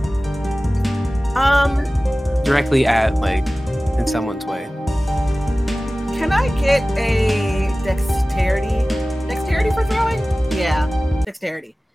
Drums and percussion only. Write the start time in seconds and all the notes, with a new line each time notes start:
0.04 kick, closed hi-hat
0.15 closed hi-hat
0.24 closed hi-hat
0.34 closed hi-hat
0.44 closed hi-hat
0.51 closed hi-hat
0.58 closed hi-hat
0.64 kick, closed hi-hat
0.75 closed hi-hat
0.85 snare, closed hi-hat
0.95 closed hi-hat
1.05 kick, closed hi-hat
1.15 kick, closed hi-hat
1.25 closed hi-hat
1.30 closed hi-hat
1.35 closed hi-hat
1.40 closed hi-hat
1.45 kick
1.55 closed hi-hat
1.65 kick, closed hi-hat
1.76 closed hi-hat
1.85 closed hi-hat
1.95 kick, closed hi-hat
2.05 closed hi-hat
2.12 closed hi-hat
2.19 closed hi-hat
2.25 kick, closed hi-hat
2.36 closed hi-hat
2.46 snare, closed hi-hat
2.56 closed hi-hat
2.66 closed hi-hat
2.76 closed hi-hat
2.86 closed hi-hat
2.91 closed hi-hat
2.96 closed hi-hat
3.01 closed hi-hat
3.06 kick
3.16 closed hi-hat
3.26 kick, closed hi-hat
3.37 closed hi-hat
3.46 snare, closed hi-hat
3.56 closed hi-hat
3.67 closed hi-hat
3.73 closed hi-hat
3.80 closed hi-hat
3.86 kick, closed hi-hat, open hi-hat
3.93 closed hi-hat
4.00 closed hi-hat
4.87 kick, closed hi-hat, crash
4.98 closed hi-hat
5.07 closed hi-hat
5.17 kick, closed hi-hat
5.28 closed hi-hat
5.34 closed hi-hat
5.41 closed hi-hat
5.47 kick, closed hi-hat
5.58 closed hi-hat
5.68 snare, closed hi-hat
5.78 closed hi-hat
5.88 closed hi-hat
5.98 closed hi-hat
6.08 closed hi-hat
6.13 closed hi-hat
6.18 closed hi-hat
6.23 closed hi-hat
6.28 kick
6.38 closed hi-hat
6.48 kick, closed hi-hat
6.59 closed hi-hat
6.69 closed hi-hat
6.78 closed hi-hat
6.89 closed hi-hat
6.95 closed hi-hat
7.02 closed hi-hat
7.09 kick, closed hi-hat
7.19 closed hi-hat
7.29 snare, closed hi-hat
7.39 closed hi-hat
7.49 kick, closed hi-hat
7.59 kick, closed hi-hat
7.69 closed hi-hat
7.74 closed hi-hat
7.79 closed hi-hat
7.84 closed hi-hat
7.89 kick
7.99 closed hi-hat
8.10 kick, closed hi-hat
8.20 closed hi-hat
8.30 closed hi-hat
8.39 kick, closed hi-hat
8.50 closed hi-hat
8.56 closed hi-hat
8.63 closed hi-hat
8.70 kick, closed hi-hat
8.80 closed hi-hat
8.90 snare, closed hi-hat
9.00 closed hi-hat
9.10 closed hi-hat
9.20 closed hi-hat
9.30 closed hi-hat
9.35 closed hi-hat
9.40 closed hi-hat
9.45 closed hi-hat
9.50 kick
9.60 closed hi-hat
9.70 kick, closed hi-hat
9.81 closed hi-hat
9.91 snare, closed hi-hat
10.01 closed hi-hat
10.11 closed hi-hat
10.18 closed hi-hat
10.24 closed hi-hat
10.31 kick, closed hi-hat, open hi-hat
10.38 closed hi-hat
10.44 closed hi-hat
10.51 snare, closed hi-hat
10.61 closed hi-hat
10.71 kick, closed hi-hat
10.81 kick, closed hi-hat
10.91 closed hi-hat
11.11 kick
11.22 closed hi-hat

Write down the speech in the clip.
Um, directly at like in someone's way. can I get a dexterity? Dexterity for throwing? Yeah, dexterity.